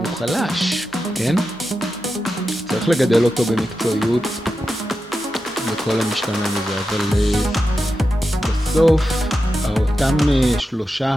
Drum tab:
CC |----------------|----------------|----------------|----------------|
HH |xxoxxxoxxxoxxxox|xxoxxxoxxxoxxxox|xxoxxxoxxxoxxxox|xxoxxxoxxxox----|
CP |----------------|----------------|----------------|----------------|
SD |o---o---o---o---|o---o---o---o---|o-o-o-o-o-o-o-o-|oooooooooooooooo|
BD |----------------|----------------|o---o---o---o---|o---o---o-------|

CC |x---------------|----------------|
HH |xxoxxxoxxxoxxxox|xxoxxxoxxxoxxxox|
CP |----x-------x---|-x--x-------x---|
SD |----------------|----------------|
BD |o---o---o---o---|o---o---o---o---|